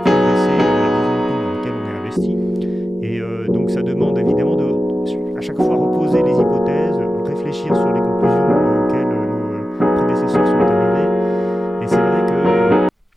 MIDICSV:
0, 0, Header, 1, 2, 480
1, 0, Start_track
1, 0, Key_signature, 6, "major"
1, 0, Tempo, 527241
1, 58, Time_signature, 4, 2, 24, 8
1, 11734, End_track
2, 0, Start_track
2, 0, Title_t, "Grand piano"
2, 0, Program_c, 0, 0
2, 0, Control_c, 0, 64, 127
2, 50, Note_on_c, 0, 54, 97
2, 54, Note_on_c, 0, 59, 83
2, 59, Note_on_c, 0, 63, 77
2, 62, Note_on_c, 0, 68, 103
2, 71, Control_c, 0, 64, 0
2, 229, Control_c, 0, 64, 127
2, 353, Note_off_c, 0, 54, 0
2, 356, Note_off_c, 0, 59, 0
2, 358, Note_off_c, 0, 63, 0
2, 359, Note_off_c, 0, 68, 0
2, 529, Note_on_c, 0, 54, 76
2, 534, Note_on_c, 0, 59, 79
2, 540, Note_on_c, 0, 63, 83
2, 543, Note_on_c, 0, 68, 94
2, 1132, Note_off_c, 0, 54, 0
2, 1134, Note_off_c, 0, 59, 0
2, 1137, Note_off_c, 0, 63, 0
2, 1138, Note_off_c, 0, 68, 0
2, 1971, Note_on_c, 0, 54, 83
2, 1975, Note_on_c, 0, 58, 70
2, 1979, Note_on_c, 0, 65, 67
2, 1983, Note_on_c, 0, 68, 85
2, 1985, Control_c, 0, 64, 0
2, 2158, Control_c, 0, 64, 127
2, 2572, Note_off_c, 0, 54, 0
2, 2574, Note_off_c, 0, 58, 0
2, 2576, Note_off_c, 0, 65, 0
2, 2578, Note_off_c, 0, 68, 0
2, 3166, Note_on_c, 0, 54, 69
2, 3169, Note_on_c, 0, 58, 66
2, 3175, Note_on_c, 0, 65, 61
2, 3177, Note_on_c, 0, 68, 73
2, 3469, Note_off_c, 0, 54, 0
2, 3471, Note_off_c, 0, 58, 0
2, 3474, Note_off_c, 0, 65, 0
2, 3475, Note_off_c, 0, 68, 0
2, 3642, Note_on_c, 0, 54, 78
2, 3647, Note_on_c, 0, 58, 61
2, 3651, Note_on_c, 0, 65, 72
2, 3654, Note_on_c, 0, 68, 84
2, 3805, Note_off_c, 0, 54, 0
2, 3807, Note_off_c, 0, 58, 0
2, 3809, Note_off_c, 0, 65, 0
2, 3811, Note_off_c, 0, 68, 0
2, 3881, Note_on_c, 0, 54, 77
2, 3885, Note_on_c, 0, 59, 76
2, 3892, Note_on_c, 0, 63, 64
2, 3895, Note_on_c, 0, 68, 91
2, 3902, Control_c, 0, 64, 0
2, 4053, Control_c, 0, 64, 127
2, 4487, Note_off_c, 0, 54, 0
2, 4489, Note_off_c, 0, 59, 0
2, 4493, Note_off_c, 0, 63, 0
2, 4494, Note_off_c, 0, 68, 0
2, 5085, Note_on_c, 0, 54, 67
2, 5088, Note_on_c, 0, 59, 66
2, 5092, Note_on_c, 0, 63, 63
2, 5099, Note_on_c, 0, 66, 87
2, 5389, Note_off_c, 0, 54, 0
2, 5391, Note_off_c, 0, 59, 0
2, 5393, Note_off_c, 0, 63, 0
2, 5396, Note_off_c, 0, 66, 0
2, 5569, Note_on_c, 0, 54, 76
2, 5572, Note_on_c, 0, 59, 68
2, 5579, Note_on_c, 0, 63, 67
2, 5583, Note_on_c, 0, 71, 86
2, 5729, Note_off_c, 0, 54, 0
2, 5731, Note_off_c, 0, 59, 0
2, 5734, Note_off_c, 0, 63, 0
2, 5736, Note_off_c, 0, 71, 0
2, 5808, Note_on_c, 0, 54, 86
2, 5813, Note_on_c, 0, 58, 81
2, 5818, Note_on_c, 0, 65, 73
2, 5822, Note_on_c, 0, 68, 97
2, 5824, Control_c, 0, 64, 0
2, 6005, Control_c, 0, 64, 127
2, 6411, Note_off_c, 0, 54, 0
2, 6414, Note_off_c, 0, 58, 0
2, 6417, Note_off_c, 0, 65, 0
2, 6418, Note_off_c, 0, 68, 0
2, 7006, Note_on_c, 0, 54, 78
2, 7011, Note_on_c, 0, 58, 69
2, 7019, Note_on_c, 0, 65, 68
2, 7019, Note_on_c, 0, 68, 75
2, 7310, Note_off_c, 0, 54, 0
2, 7313, Note_off_c, 0, 58, 0
2, 7317, Note_off_c, 0, 65, 0
2, 7317, Note_off_c, 0, 68, 0
2, 7484, Note_on_c, 0, 54, 74
2, 7489, Note_on_c, 0, 58, 71
2, 7492, Note_on_c, 0, 65, 72
2, 7497, Note_on_c, 0, 68, 94
2, 7647, Note_off_c, 0, 54, 0
2, 7650, Note_off_c, 0, 58, 0
2, 7651, Note_off_c, 0, 65, 0
2, 7654, Note_off_c, 0, 68, 0
2, 7723, Note_on_c, 0, 54, 80
2, 7729, Note_on_c, 0, 59, 73
2, 7733, Note_on_c, 0, 62, 61
2, 7737, Note_on_c, 0, 68, 81
2, 7745, Control_c, 0, 64, 0
2, 7789, Note_on_c, 0, 63, 75
2, 7798, Note_off_c, 0, 62, 0
2, 7905, Control_c, 0, 64, 127
2, 8330, Note_off_c, 0, 54, 0
2, 8333, Note_off_c, 0, 59, 0
2, 8337, Note_off_c, 0, 68, 0
2, 8362, Note_off_c, 0, 63, 0
2, 8922, Note_on_c, 0, 54, 68
2, 8928, Note_on_c, 0, 59, 67
2, 8933, Note_on_c, 0, 63, 66
2, 8936, Note_on_c, 0, 68, 77
2, 9229, Note_off_c, 0, 54, 0
2, 9232, Note_off_c, 0, 59, 0
2, 9234, Note_off_c, 0, 63, 0
2, 9236, Note_off_c, 0, 68, 0
2, 9409, Note_on_c, 0, 54, 70
2, 9415, Note_on_c, 0, 59, 72
2, 9418, Note_on_c, 0, 63, 66
2, 9422, Note_on_c, 0, 68, 91
2, 9570, Note_off_c, 0, 54, 0
2, 9573, Note_off_c, 0, 59, 0
2, 9575, Note_off_c, 0, 63, 0
2, 9576, Note_off_c, 0, 68, 0
2, 9645, Note_on_c, 0, 54, 81
2, 9649, Note_on_c, 0, 58, 75
2, 9655, Note_on_c, 0, 65, 74
2, 9659, Note_on_c, 0, 68, 89
2, 9667, Control_c, 0, 64, 0
2, 9801, Control_c, 0, 64, 127
2, 10251, Note_off_c, 0, 54, 0
2, 10253, Note_off_c, 0, 58, 0
2, 10256, Note_off_c, 0, 65, 0
2, 10258, Note_off_c, 0, 68, 0
2, 10845, Note_on_c, 0, 54, 79
2, 10850, Note_on_c, 0, 58, 70
2, 10853, Note_on_c, 0, 65, 67
2, 10858, Note_on_c, 0, 68, 80
2, 11150, Note_off_c, 0, 54, 0
2, 11153, Note_off_c, 0, 58, 0
2, 11155, Note_off_c, 0, 65, 0
2, 11157, Note_off_c, 0, 68, 0
2, 11329, Note_on_c, 0, 54, 84
2, 11333, Note_on_c, 0, 58, 65
2, 11338, Note_on_c, 0, 65, 70
2, 11343, Note_on_c, 0, 70, 89
2, 11490, Note_off_c, 0, 54, 0
2, 11492, Note_off_c, 0, 58, 0
2, 11495, Note_off_c, 0, 65, 0
2, 11497, Note_off_c, 0, 70, 0
2, 11565, Note_on_c, 0, 54, 83
2, 11571, Note_on_c, 0, 59, 73
2, 11576, Note_on_c, 0, 63, 79
2, 11580, Note_on_c, 0, 68, 89
2, 11588, Control_c, 0, 64, 0
2, 11734, Note_off_c, 0, 54, 0
2, 11734, Note_off_c, 0, 59, 0
2, 11734, Note_off_c, 0, 63, 0
2, 11734, Note_off_c, 0, 68, 0
2, 11734, End_track
0, 0, End_of_file